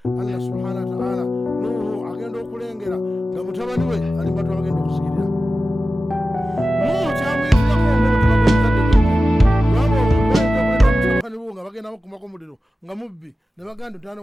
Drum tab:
CC |----------------|----------------|x---------------|
SD |----------------|----------------|----o-------o---|
FT |----------------|----------------|o--o--o-o--o----|
BD |----------------|----------------|o-----o-o-----o-|